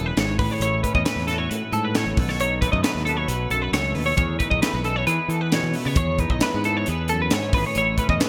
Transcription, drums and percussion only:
0.17 snare, closed hi-hat
0.39 kick, open hi-hat
0.61 closed hi-hat
0.84 kick, closed hi-hat
0.95 kick
1.06 snare, closed hi-hat
1.18 snare
1.28 snare, closed hi-hat
1.51 closed hi-hat
1.73 closed hi-hat
1.95 snare, closed hi-hat
2.17 kick, open hi-hat
2.29 snare
2.40 closed hi-hat
2.62 kick, closed hi-hat
2.73 kick
2.84 snare, closed hi-hat
2.96 snare
3.07 closed hi-hat
3.28 closed hi-hat
3.50 closed hi-hat
3.73 snare, closed hi-hat
3.95 open hi-hat
4.17 kick, closed hi-hat
4.40 kick, closed hi-hat
4.51 kick
4.62 snare, closed hi-hat
4.84 closed hi-hat
5.07 closed hi-hat
5.30 closed hi-hat
5.52 snare, closed hi-hat
5.73 open hi-hat
5.96 kick, closed hi-hat
6.18 kick, closed hi-hat
6.30 kick
6.41 snare, closed hi-hat
6.64 closed hi-hat
6.86 closed hi-hat
7.08 closed hi-hat
7.30 snare, closed hi-hat
7.53 kick, open hi-hat
7.75 closed hi-hat
7.98 kick, closed hi-hat
8.09 kick
8.20 snare, closed hi-hat

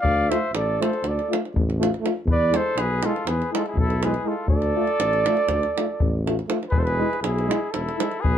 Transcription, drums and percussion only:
0.04 davul low
0.32 davul high
0.55 davul high
0.82 davul high
0.93 davul high
1.04 davul high
1.19 davul high
1.33 davul high
1.45 davul high
1.56 davul low
1.70 davul high
1.83 davul high
1.94 davul high
2.06 davul high
2.28 davul low
2.54 davul high
2.78 davul high
3.03 davul high
3.16 davul high
3.27 davul high
3.42 davul high
3.55 davul high
3.66 davul high
3.77 davul low
3.90 davul high
4.03 davul high
4.14 davul high
4.48 davul low
4.62 davul high
4.87 davul high
5.00 davul high
5.13 davul high
5.26 davul high
5.37 davul high
5.49 davul high, davul low
5.63 davul high
5.78 davul high
6.00 davul low
6.27 davul high
6.39 davul high
6.50 davul high
6.63 davul high
6.72 davul low
6.87 davul high
7.13 davul high
7.24 davul high
7.38 davul high
7.51 davul high
7.74 davul high
7.89 davul high
8.00 davul high
8.12 davul high
8.24 davul low

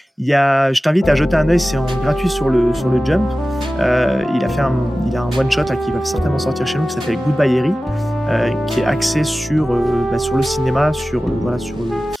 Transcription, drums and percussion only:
1.03 brush sweep
1.87 snare, hi-hat pedal
2.74 brush sweep, snare
3.60 snare, hi-hat pedal
4.45 brush sweep
5.31 snare, hi-hat pedal
6.14 brush sweep
7.00 snare, hi-hat pedal
7.85 brush sweep
8.70 snare, hi-hat pedal
9.55 brush sweep
10.42 snare, hi-hat pedal
10.98 snare
11.27 brush sweep

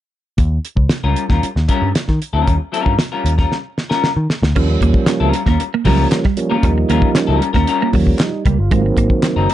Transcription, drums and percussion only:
0.38 kick, closed hi-hat
0.65 closed hi-hat
0.77 kick
0.89 snare, closed hi-hat
1.16 closed hi-hat
1.29 kick, snare
1.43 closed hi-hat
1.56 snare
1.69 kick, closed hi-hat
1.95 snare, closed hi-hat
2.08 kick, snare
2.22 closed hi-hat
2.47 kick, closed hi-hat
2.74 closed hi-hat
2.86 kick
2.99 snare, closed hi-hat
3.26 closed hi-hat
3.38 kick, snare
3.52 snare
3.78 snare
3.91 snare
4.04 snare
4.30 snare
4.43 snare
4.56 kick, crash
4.81 kick, closed hi-hat
4.94 kick
5.06 snare, clap, closed hi-hat
5.33 closed hi-hat
5.46 kick, snare
5.60 closed hi-hat
5.85 kick, open hi-hat
6.12 snare, clap, closed hi-hat
6.23 kick, snare
6.37 closed hi-hat
6.63 kick, closed hi-hat
6.90 closed hi-hat
7.02 kick
7.15 snare, clap, closed hi-hat
7.42 closed hi-hat
7.54 kick, snare
7.67 closed hi-hat
7.93 kick, open hi-hat
8.07 kick
8.19 snare, clap, closed hi-hat
8.46 kick, closed hi-hat
8.71 kick, closed hi-hat
8.97 kick, closed hi-hat
9.10 kick
9.23 snare, clap, closed hi-hat
9.50 closed hi-hat

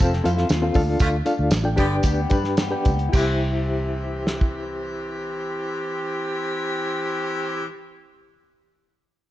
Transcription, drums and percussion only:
0.01 kick, closed hi-hat
0.13 snare
0.25 closed hi-hat, tambourine, muted conga
0.38 snare
0.49 snare, closed hi-hat, tambourine, high conga
0.74 kick, open hi-hat, tambourine, high conga
1.00 kick, closed hi-hat, tambourine, muted conga
1.26 closed hi-hat, tambourine, muted conga
1.51 snare, closed hi-hat, tambourine, high conga
1.78 kick, closed hi-hat, tambourine
2.03 kick, closed hi-hat, tambourine, muted conga
2.30 kick, closed hi-hat, tambourine, muted conga, low conga
2.44 snare
2.57 snare, closed hi-hat, tambourine, high conga
2.85 kick, closed hi-hat, tambourine, high conga
2.99 closed hi-hat
3.13 kick, crash, tambourine, muted conga
4.27 snare
4.41 kick

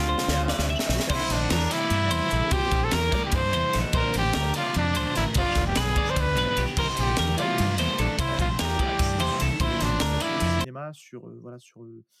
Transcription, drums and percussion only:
0.18 snare
0.28 snare
0.48 snare
0.59 snare
0.79 snare
0.89 snare
1.00 snare
1.09 kick, crash
1.30 snare, ride
1.50 snare, ride
1.71 snare, ride
1.90 ride
2.11 ride
2.31 ride
2.51 kick, ride
2.71 kick, ride
2.91 snare, ride
3.12 kick, snare, ride
3.32 kick, ride
3.53 ride
3.73 snare, ride
3.93 kick, ride
4.14 ride
4.33 snare, ride
4.54 ride
4.74 ride
4.95 ride
5.15 snare, ride
5.34 kick, ride
5.55 kick, snare, ride
5.75 snare, ride
5.96 kick, ride
6.16 kick, ride
6.37 ride
6.57 ride
6.77 kick, crash
6.97 ride
7.17 snare, ride
7.38 ride
7.58 ride
7.78 ride
7.98 ride
8.19 kick, ride
8.39 kick, ride
8.59 snare, ride
8.79 kick, ride
8.99 kick, ride
9.20 ride
9.40 ride
9.60 kick, ride
9.80 snare, ride
10.00 snare, ride
10.20 ride
10.40 ride
10.61 ride

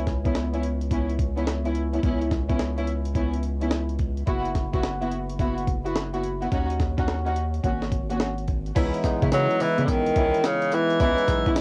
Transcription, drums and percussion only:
0.07 kick, snare, closed hi-hat
0.25 kick, closed hi-hat
0.35 snare, closed hi-hat
0.54 closed hi-hat
0.63 closed hi-hat
0.81 closed hi-hat
0.91 kick, closed hi-hat
1.09 closed hi-hat
1.19 kick, closed hi-hat
1.37 closed hi-hat
1.47 snare, closed hi-hat
1.65 closed hi-hat
1.75 closed hi-hat
1.93 closed hi-hat
2.03 kick, closed hi-hat
2.21 closed hi-hat
2.31 kick, snare, closed hi-hat
2.49 kick, closed hi-hat
2.59 snare, closed hi-hat
2.78 closed hi-hat
2.87 closed hi-hat
3.05 closed hi-hat
3.15 kick, closed hi-hat
3.33 closed hi-hat
3.43 closed hi-hat
3.61 closed hi-hat
3.71 snare, closed hi-hat
3.89 closed hi-hat
3.99 kick, closed hi-hat
4.17 closed hi-hat
4.27 kick, closed hi-hat
4.45 closed hi-hat
4.55 kick, snare, closed hi-hat
4.74 kick, closed hi-hat
4.83 snare, closed hi-hat
5.02 closed hi-hat
5.12 closed hi-hat
5.30 closed hi-hat
5.39 kick, closed hi-hat
5.58 closed hi-hat
5.67 kick, closed hi-hat
5.86 closed hi-hat
5.96 snare, closed hi-hat
6.14 closed hi-hat
6.23 closed hi-hat
6.42 closed hi-hat
6.52 kick, closed hi-hat
6.70 closed hi-hat
6.80 kick, snare, closed hi-hat
6.98 kick, closed hi-hat
7.08 snare, closed hi-hat
7.26 closed hi-hat
7.36 closed hi-hat
7.54 closed hi-hat
7.64 kick, closed hi-hat
7.82 snare, closed hi-hat
7.92 kick, closed hi-hat
8.10 closed hi-hat
8.20 snare, closed hi-hat
8.38 closed hi-hat
8.48 kick, closed hi-hat
8.66 closed hi-hat
8.76 kick, closed hi-hat, crash, tambourine
8.94 closed hi-hat
9.04 kick, snare, closed hi-hat, tambourine
9.22 kick, closed hi-hat
9.32 snare, closed hi-hat, tambourine
9.50 closed hi-hat
9.60 open hi-hat, tambourine
9.78 closed hi-hat
9.88 kick, closed hi-hat, tambourine
10.06 closed hi-hat
10.16 kick, closed hi-hat
10.34 closed hi-hat
10.44 snare, closed hi-hat, tambourine
10.62 closed hi-hat
10.72 closed hi-hat, tambourine
10.90 closed hi-hat
11.00 kick, closed hi-hat, tambourine
11.18 closed hi-hat
11.28 kick, snare, closed hi-hat, tambourine
11.46 kick, closed hi-hat
11.56 snare, closed hi-hat, tambourine

